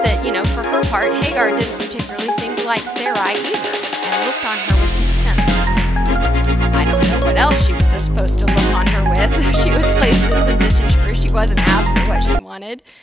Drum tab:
CC |----------------|----------------|----------------|x---------------|
HH |x-x-xxx-x-x-x-x-|x-x-xxx-x-x-x-x-|x-x-xxx-x-x-----|x-x-xxo-x-x-x-x-|
SD |o---o---o---o---|o-o-o-o-o-o-o-o-|oooooooooooo----|-------oo--o----|
BD |o---o---o---o---|o---o---o---o---|o---o---o-------|o---------------|

CC |----------------|----------------|----------------|----------------|
HH |x-x-xxo-x-x-x-x-|x-x-xxo-x-x-x-x-|x-x-xxo-x-x-x-x-|x-x-xxo-x-x-x-x-|
SD |--------o----o--|-------oo--o----|-------oo----o--|-------oo--o----|
BD |--------------o-|o---------------|--------------o-|o---------------|